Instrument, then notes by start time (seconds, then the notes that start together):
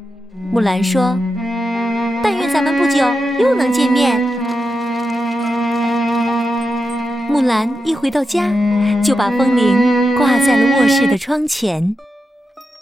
cello
0.34 F#3
1.40 A#3
2.40 C#4
3.40 B3
4.40 A#3
8.32 G#3
9.27 B3
10.26 C#4